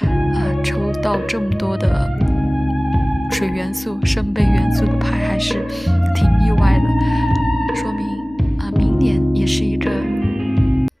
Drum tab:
HH |x-xx-x|x-xx-x|x-xx-x|x-xx-x|
SD |---r--|---r--|---r--|---r--|
BD |o----o|o-o--o|o----o|o-o--o|

HH |x-xx-x|
SD |---r--|
BD |o----o|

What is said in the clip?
啊，抽到这么多的水元素、圣杯元素的牌，还是挺意外的。说明啊，明年也是一个，